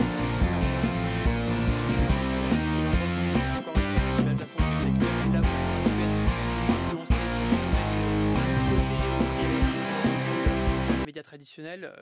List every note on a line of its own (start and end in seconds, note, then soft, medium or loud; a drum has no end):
0.00 0.19 A#2 medium
0.00 0.42 A#2 medium
0.00 0.20 D3 medium
0.00 0.42 D3 medium
0.00 0.18 F3 medium
0.00 0.20 F3 medium
0.00 0.20 A#3 medium
0.00 0.42 A#3 medium
0.00 0.17 D4 medium
0.00 0.42 D4 medium
0.00 0.41 F4 medium
0.00 0.16 A#4 medium
0.00 snare loud
0.18 0.37 A#1 medium
0.18 0.41 F3 medium
0.18 0.40 F3 soft
0.18 0.42 A#3 medium
0.18 0.41 D4 soft
0.18 0.40 A#4 medium
0.18 closed hi-hat medium
0.32 closed hi-hat medium
0.40 0.59 F1 medium
0.40 1.25 F2 medium
0.40 0.62 F3 medium
0.40 0.63 C4 medium
0.40 0.63 F4 medium
0.40 0.61 A4 medium
0.40 kick loud
0.40 closed hi-hat medium
0.61 0.88 C2 medium
0.61 1.25 A3 medium
0.61 1.25 C4 medium
0.61 0.82 F4 medium
0.61 0.83 A4 medium
0.61 kick medium
0.61 closed hi-hat medium
0.67 0.82 C4 soft
0.73 closed hi-hat medium
0.82 1.04 F3 medium
0.82 1.25 F3 medium
0.82 1.04 C4 medium
0.82 1.03 F4 medium
0.82 1.26 F4 medium
0.82 1.01 A4 loud
0.82 snare medium
0.82 closed hi-hat medium
0.95 1.20 A1 medium
1.02 1.25 A3 medium
1.02 1.25 C4 medium
1.02 1.24 C4 soft
1.02 1.25 F4 soft
1.02 1.24 A4 medium
1.02 closed hi-hat medium
1.14 closed hi-hat medium
1.23 1.43 A#1 medium
1.23 1.66 A#2 medium
1.23 1.45 F3 medium
1.23 1.45 A#3 medium
1.23 1.45 D4 medium
1.23 1.43 A#4 medium
1.23 kick loud
1.23 snare soft
1.36 high tom medium
1.44 1.66 A1 medium
1.44 1.87 F3 medium
1.44 1.67 A#3 soft
1.44 1.67 D4 medium
1.44 2.10 D4 medium
1.44 1.66 A#4 medium
1.48 1.66 F3 soft
1.57 mid tom medium
1.66 1.87 A#1 medium
1.66 1.88 A#2 medium
1.66 2.08 A#2 medium
1.66 1.88 D3 medium
1.66 2.09 D3 medium
1.66 1.88 F3 medium
1.66 1.89 A#3 medium
1.66 1.88 D4 medium
1.66 1.87 A#4 medium
1.66 kick medium
1.88 2.08 C2 medium
1.88 2.09 F3 medium
1.88 2.11 F3 soft
1.88 2.10 A#3 medium
1.88 2.10 A#3 soft
1.88 2.10 D4 medium
1.88 2.09 A#4 soft
1.88 snare medium
1.99 kick medium
2.08 2.49 C2 medium
2.08 2.50 C3 medium
2.08 2.51 G3 loud
2.08 2.51 C4 loud
2.08 2.52 E4 medium
2.08 2.51 G4 medium
2.08 2.51 C5 medium
2.08 2.51 E5 medium
2.08 kick loud
2.08 crash loud
2.30 closed hi-hat medium
2.40 closed hi-hat medium
2.51 2.91 D#2 medium
2.51 2.92 D#3 medium
2.51 2.93 A#3 medium
2.51 2.94 A#3 medium
2.51 2.93 D#4 loud
2.51 2.94 D#4 medium
2.51 2.94 A#4 medium
2.51 2.94 D#5 medium
2.51 snare loud
2.51 closed hi-hat medium
2.72 closed hi-hat medium
2.82 closed hi-hat medium
2.93 3.33 F2 medium
2.93 3.34 F3 medium
2.93 3.35 C4 medium
2.93 3.35 C4 loud
2.93 3.35 F4 medium
2.93 3.35 F4 loud
2.93 3.34 C5 medium
2.93 3.35 F5 medium
2.93 kick medium
2.93 closed hi-hat medium
3.13 closed hi-hat medium
3.24 closed hi-hat medium
3.34 3.55 C2 medium
3.34 3.55 C3 medium
3.34 3.56 G3 medium
3.34 3.56 C4 loud
3.34 5.42 E4 medium
3.34 5.42 G4 medium
3.34 5.42 C5 medium
3.34 5.42 E5 medium
3.34 snare loud
3.34 closed hi-hat medium
3.56 muted distorted electric guitar stroke medium
3.56 muted picked electric bass stroke soft
3.56 muted overdriven electric guitar stroke soft
3.56 closed hi-hat medium
3.76 3.96 G2 medium
3.76 3.97 G3 medium
3.76 3.98 D4 loud
3.76 3.98 G4 loud
3.76 kick loud
3.76 closed hi-hat medium
3.97 4.17 C2 loud
3.97 4.18 C3 loud
3.97 4.18 G3 medium
3.97 4.19 C4 loud
3.97 kick loud
3.97 closed hi-hat medium
4.07 closed hi-hat medium
4.18 4.37 C2 medium
4.18 4.36 C3 medium
4.18 4.36 G3 medium
4.18 snare loud
4.18 closed hi-hat medium
4.38 muted picked electric bass stroke soft
4.38 muted overdriven electric guitar stroke medium
4.38 muted distorted electric guitar stroke medium
4.38 closed hi-hat medium
4.48 closed hi-hat medium
4.58 4.80 D#2 medium
4.58 4.79 D#3 loud
4.58 4.80 A#3 loud
4.58 4.81 D#4 loud
4.58 kick loud
4.58 closed hi-hat medium
4.80 5.01 C2 medium
4.80 4.97 C3 medium
4.80 4.98 G3 medium
4.80 closed hi-hat medium
5.00 5.22 A#1 medium
5.00 5.21 A#2 medium
5.00 5.22 F3 medium
5.00 5.22 A#3 medium
5.00 snare loud
5.00 closed hi-hat medium
5.21 5.43 C2 medium
5.21 5.39 C3 soft
5.21 5.39 G3 medium
5.21 closed hi-hat medium
5.43 5.83 F1 medium
5.43 5.85 F2 medium
5.43 5.85 C3 loud
5.43 5.85 F3 loud
5.43 5.85 C4 medium
5.43 5.85 F4 medium
5.43 5.85 C5 medium
5.43 5.85 F5 medium
5.43 kick loud
5.43 closed hi-hat medium
5.64 closed hi-hat medium
5.75 closed hi-hat medium
5.85 6.25 G#1 medium
5.85 6.27 G#2 medium
5.85 6.26 D#3 medium
5.85 6.27 G#3 medium
5.85 6.28 G#3 medium
5.85 6.28 D#4 medium
5.85 6.27 G#4 medium
5.85 6.27 D#5 medium
5.85 snare loud
5.85 closed hi-hat medium
6.06 closed hi-hat medium
6.17 closed hi-hat medium
6.26 6.66 A#1 medium
6.26 6.68 A#2 loud
6.26 6.69 F3 loud
6.26 6.69 A#3 loud
6.26 6.69 A#3 medium
6.26 6.68 F4 medium
6.26 6.70 A#4 medium
6.26 6.67 F5 medium
6.26 kick medium
6.26 closed hi-hat medium
6.38 snare soft
6.48 closed hi-hat medium
6.58 closed hi-hat medium
6.68 6.89 F1 medium
6.68 6.89 F2 medium
6.68 6.90 C3 medium
6.68 6.90 F3 medium
6.68 7.10 C4 medium
6.68 7.11 F4 medium
6.68 7.11 C5 medium
6.68 7.10 F5 medium
6.68 snare loud
6.68 closed hi-hat medium
6.89 muted distorted electric guitar stroke medium
6.89 muted overdriven electric guitar stroke soft
6.89 closed hi-hat medium
7.10 7.50 A#1 medium
7.10 7.52 A#2 medium
7.10 7.53 F3 medium
7.10 7.53 A#3 loud
7.10 7.53 A#3 medium
7.10 7.53 F4 medium
7.10 7.53 A#4 medium
7.10 7.54 F5 medium
7.10 kick loud
7.10 closed hi-hat medium
7.30 closed hi-hat medium
7.41 closed hi-hat medium
7.51 7.72 F1 medium
7.51 7.73 F2 medium
7.51 7.74 C3 medium
7.51 7.74 F3 medium
7.51 snare loud
7.51 closed hi-hat medium
7.72 8.32 G#1 medium
7.72 8.36 G#2 medium
7.72 8.37 D#3 medium
7.72 8.36 G#3 medium
7.72 8.37 G#3 medium
7.72 8.36 D#4 medium
7.72 8.36 G#4 medium
7.72 8.36 D#5 medium
7.72 kick loud
7.72 closed hi-hat medium
7.83 closed hi-hat medium
7.93 closed hi-hat medium
8.15 closed hi-hat medium
8.35 8.75 C2 medium
8.35 8.78 C3 medium
8.35 8.78 G3 medium
8.35 8.78 C4 medium
8.35 8.79 C4 loud
8.35 8.78 G4 medium
8.35 8.78 C5 medium
8.35 snare medium
8.46 high tom medium
8.57 mid tom medium
8.67 floor tom medium
8.77 8.95 C2 medium
8.77 8.99 C3 medium
8.77 9.83 C3 medium
8.77 8.99 G3 medium
8.77 9.00 C4 medium
8.77 8.99 E4 medium
8.77 8.98 G4 medium
8.77 kick loud
8.77 crash medium
8.98 9.33 C2 medium
8.98 9.58 G3 medium
8.98 9.63 G3 medium
8.98 9.59 C4 medium
8.98 9.59 E4 medium
8.98 9.20 E4 medium
8.98 9.20 G4 medium
8.98 kick medium
8.98 closed hi-hat medium
9.02 9.19 C4 medium
9.19 9.41 C3 medium
9.19 9.83 E3 medium
9.19 9.41 G3 medium
9.19 9.41 C4 medium
9.19 9.40 E4 medium
9.19 9.83 E4 medium
9.19 9.38 G4 medium
9.19 snare loud
9.19 closed hi-hat medium
9.39 9.50 C2 medium
9.39 10.23 G3 medium
9.39 10.04 C4 medium
9.39 9.60 C4 soft
9.39 9.61 E4 soft
9.39 9.61 G4 medium
9.39 closed hi-hat medium
9.44 9.47 A4 medium
9.48 9.69 C3 medium
9.48 9.62 A#4 loud
9.48 closed hi-hat medium
9.60 9.82 G3 medium
9.60 9.81 G3 soft
9.60 9.83 C4 medium
9.60 10.02 C4 medium
9.60 9.77 C4 soft
9.60 9.83 E4 medium
9.60 9.81 E4 soft
9.60 9.81 G4 medium
9.60 kick medium
9.60 closed hi-hat medium
9.64 10.67 G3 medium
9.64 9.77 D#4 medium
9.78 9.91 C4 medium
9.78 10.03 G4 soft
9.83 10.85 E3 medium
9.83 10.02 C4 soft
9.83 10.03 E4 soft
9.83 10.87 E4 medium
9.83 closed hi-hat medium
9.89 9.91 A4 medium
9.89 10.05 A#4 medium
10.03 10.24 C3 medium
10.03 10.14 C3 medium
10.03 10.25 G3 medium
10.03 10.25 C4 medium
10.03 11.05 C4 medium
10.03 10.19 D#4 loud
10.03 10.25 E4 medium
10.03 10.24 G4 medium
10.03 snare loud
10.03 closed hi-hat medium
10.16 10.32 C3 medium
10.20 11.05 G3 medium
10.20 10.33 C4 medium
10.25 10.44 C3 medium
10.25 10.45 C4 soft
10.25 10.45 E4 medium
10.25 10.46 G4 soft
10.25 closed hi-hat medium
10.31 10.33 B3 medium
10.35 10.45 C4 loud
10.45 10.64 C2 medium
10.45 10.67 C3 medium
10.45 11.05 C3 medium
10.45 11.05 G3 medium
10.45 10.67 G3 medium
10.45 10.67 C4 medium
10.45 11.05 C4 soft
10.45 10.67 E4 medium
10.45 11.05 E4 medium
10.45 10.66 G4 medium
10.45 kick loud
10.45 closed hi-hat medium
10.67 11.02 C2 medium
10.67 11.05 G3 medium
10.67 10.89 C4 soft
10.67 10.89 E4 medium
10.67 10.88 G4 medium
10.67 kick medium
10.67 closed hi-hat medium
10.78 closed hi-hat medium
10.87 11.05 C3 medium
10.87 11.05 E3 medium
10.87 11.05 G3 medium
10.87 11.05 C4 medium
10.87 11.05 E4 medium
10.87 11.05 E4 loud
10.87 11.05 G4 medium
10.87 snare loud
10.87 closed hi-hat medium